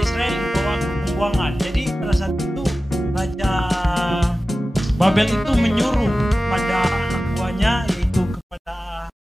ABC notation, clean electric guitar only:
X:1
M:4/4
L:1/8
Q:"Swing 16ths" 1/4=115
K:Ebdor
V:1 name="Clean electric guitar"
z [E,B,DG] z [E,B,DG] z [E,B,DG] z [E,B,DG] | z [E,B,DG] z [E,B,DG] z [E,B,DG] z [E,B,DG] | z [B,,F,A,D] z [B,,F,A,D] z [B,,F,A,D] z [B,,F,A,D] | z [G,,F,B,D] z [G,,F,B,D] z [G,,F,B,D] z [G,,F,B,D] |]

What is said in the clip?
Israel dibawa ke pembuangan. Jadi pada saat itu Raja Babel itu menyuruh kepada anak buahnya yaitu kepada